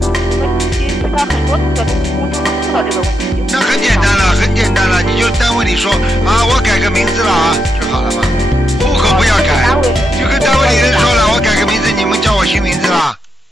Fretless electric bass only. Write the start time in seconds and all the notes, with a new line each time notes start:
Already playing: E1
1.30 D2
3.90 G1
4.19 G1
5.92 F1
8.22 F1
8.52 C2
8.80 E1
10.54 D2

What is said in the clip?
我们。其其他很多同学都同修都碰到这个问题。那很简单了，很简单了，你就单位里说啊，我改个名字了啊，就好了嘛。户口不要改，就跟单位里人说了，我改个名字，你们叫我新名字了。